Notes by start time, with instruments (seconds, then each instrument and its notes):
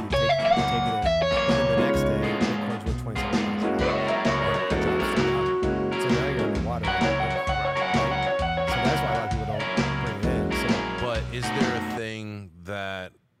Already playing: fingered electric bass F#2
0.10 fingered electric bass F#1, overdriven electric guitar C#5, kick, closed hi-hat
0.29 overdriven electric guitar E5
0.39 clean electric guitar F#2 E3 A#3 C#4, closed hi-hat
0.46 overdriven electric guitar F#5
0.55 fingered electric bass C#2, clean electric guitar F#2 E3 A#3 C#4, snare, closed hi-hat
0.85 closed hi-hat
1.02 fingered electric bass E2, kick, closed hi-hat
1.06 overdriven electric guitar E5
1.22 overdriven electric guitar C#5
1.31 clean electric guitar F#2 E3 A#3 C#4, kick, closed hi-hat
1.37 overdriven electric guitar C#5
1.47 fingered electric bass C#2, clean electric guitar F#2 E3 A#3 C#4, snare, closed hi-hat
1.76 upright piano G#3 B3 C#4 D#4 F4, closed hi-hat
1.94 fingered electric bass C#2, kick, closed hi-hat
2.23 clean electric guitar C#3 G#3 B3 F4, closed hi-hat
2.39 fingered electric bass G#2, clean electric guitar C#3 G#3 B3 F4, snare, closed hi-hat
2.70 closed hi-hat
2.86 fingered electric bass B2, kick, snare, closed hi-hat
3.16 clean electric guitar C#3 G#3 B3 F4, kick, closed hi-hat
3.32 fingered electric bass G#2, clean electric guitar C#3 G#3 B3 F4, snare, closed hi-hat
3.61 upright piano G#3 A#3 C#4 E4 F#4, closed hi-hat
3.78 fingered electric bass F#1, electric slide guitar C#5 E5, kick, crash
3.95 electric slide guitar C#5 E5
4.07 clean electric guitar F#3 C#4 E4 A#4, electric slide guitar C#5 E5, ride
4.25 fingered electric bass C#2, clean electric guitar F#3 C#4 E4 A#4, electric slide guitar A#4 C#5, snare, ride
4.41 electric slide guitar A#4 C#5
4.54 electric slide guitar A#4 C#5, ride
4.70 fingered electric bass E2, upright piano G#3 A#3 C#4 E4 F#4, electric slide guitar F#4 A4, kick, ride
4.87 electric slide guitar F#4 A4
4.99 clean electric guitar F#3 C#4 E4 A#4, electric slide guitar F#4 A4, kick, ride
5.16 fingered electric bass C#2, clean electric guitar F#3 C#4 E4 A#4, electric slide guitar F#4, snare, ride
5.46 ride
5.62 fingered electric bass F#1, upright piano G#3 A#3 C#4 E4 F#4, kick, ride
5.92 clean electric guitar F#3 C#4 E4 A#4, ride
6.08 fingered electric bass C#2, clean electric guitar F#3 C#4 E4 A#4, snare, ride
6.38 upright piano G#3 A#3 C#4 E4 G#4, ride
6.55 fingered electric bass E2, kick, snare, ride
6.83 clean electric guitar F#3 C#4 E4 A#4, kick, ride
6.88 electric slide guitar F#5
7.00 fingered electric bass C#2, clean electric guitar F#3 C#4 E4 A#4, snare, ride
7.04 electric slide guitar C#5
7.20 electric slide guitar F#5
7.30 ride
7.36 electric slide guitar C#5
7.47 fingered electric bass F#1, electric slide guitar F#5, kick, ride
7.65 electric slide guitar C#5
7.76 clean electric guitar F#3 C#4 E4 A#4, ride
7.81 electric slide guitar F#5
7.92 fingered electric bass C#2, clean electric guitar F#3 C#4 E4 A#4, snare, ride
7.96 electric slide guitar C#5
8.11 electric slide guitar F#5
8.22 ride
8.26 electric slide guitar C#5
8.39 fingered electric bass E2, electric slide guitar F#5, kick, ride
8.57 electric slide guitar C#5
8.68 clean electric guitar F#3 C#4 E4 A#4, kick, ride
8.72 electric slide guitar F#5
8.84 fingered electric bass C#2, clean electric guitar F#3 C#4 E4 A#4, snare, ride
9.15 ride
9.31 fingered electric bass F#1, kick, ride
9.60 clean electric guitar F#3 C#4 E4 A#4, ride
9.76 fingered electric bass C#2, clean electric guitar F#3 C#4 E4 A#4, snare, ride
10.06 ride
10.22 fingered electric bass E2, upright piano G#3 A#3 C#4 E4 F#4, kick, ride
10.51 clean electric guitar F#3 C#4 E4 A#4, kick, ride
10.68 fingered electric bass A#1, clean electric guitar F#3 C#4 E4 A#4, snare, ride
10.98 ride
11.14 fingered electric bass B1, kick, ride
11.43 clean electric guitar B2 A3 D#4 F#4, ride
11.60 fingered electric bass F#2, clean electric guitar B2 A3 D#4 F#4, snare, ride
11.90 ride